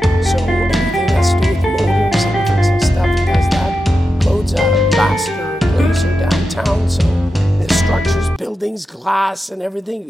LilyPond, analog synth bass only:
\new Staff \with { instrumentName = "Analog synth bass" } { \clef bass \time 4/4 \key f \major \tempo 4 = 86 f,,4~ f,,16 r16 f,,4 g,,8 a,,8 g,,8 | f,,4~ f,,16 r16 f,,4 g,,4 r8 | f,,4~ f,,16 r16 f,,8 f,8 g,,8 f,,8 e,,8 | }